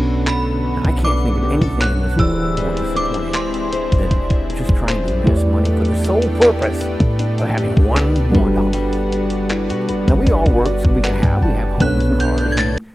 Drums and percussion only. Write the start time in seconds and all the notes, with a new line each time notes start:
0.27 clap
0.85 kick
1.61 kick
1.81 clap
2.19 kick
2.57 closed hi-hat
2.77 closed hi-hat
2.97 closed hi-hat
3.14 closed hi-hat
3.34 clap, closed hi-hat
3.54 closed hi-hat
3.73 closed hi-hat
3.92 kick, closed hi-hat
4.11 kick, closed hi-hat
4.30 kick, closed hi-hat
4.50 closed hi-hat
4.69 kick
4.88 clap, closed hi-hat
5.08 closed hi-hat
5.27 kick
5.65 closed hi-hat
5.85 closed hi-hat
6.04 closed hi-hat
6.22 closed hi-hat
6.41 clap, closed hi-hat
6.62 closed hi-hat
6.81 closed hi-hat
7.00 kick, closed hi-hat
7.19 closed hi-hat
7.38 closed hi-hat
7.58 closed hi-hat
7.77 kick
7.96 clap, closed hi-hat
8.16 closed hi-hat
8.35 kick
8.73 closed hi-hat
8.93 closed hi-hat
9.12 closed hi-hat
9.30 closed hi-hat
9.49 clap, closed hi-hat
9.70 closed hi-hat
9.89 closed hi-hat
10.08 kick, closed hi-hat
10.27 kick, closed hi-hat
10.46 kick, closed hi-hat
10.65 closed hi-hat
10.85 kick
11.04 clap, closed hi-hat
11.23 kick, closed hi-hat
11.80 kick, closed hi-hat
12.00 closed hi-hat
12.20 closed hi-hat
12.38 closed hi-hat
12.57 clap, closed hi-hat